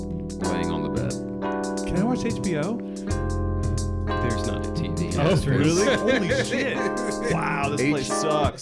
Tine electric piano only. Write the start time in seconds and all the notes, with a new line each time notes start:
Already playing: G3 D4 E4 F#4 B4
0.42 G3 D4 E4 F#4
0.46 B4
1.42 G3 D4 E4 F#4
1.46 B4
3.07 G#3 D#4 F4 G4
3.12 C5
4.07 G#3 D#4 F4 G4
4.11 C5
5.76 G#3 D#4 F4 G4
5.80 C5
6.75 G#3 D#4 F4 G4 C5
8.10 G#3 D#4 F4 G4 D5
8.42 G3 D4 E4 F#4 B4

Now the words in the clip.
laying on the bed. Can I watch HBO? There's not a TV. Yeah, oh, there's- really? Holy shit! Wow, this H- place sucks.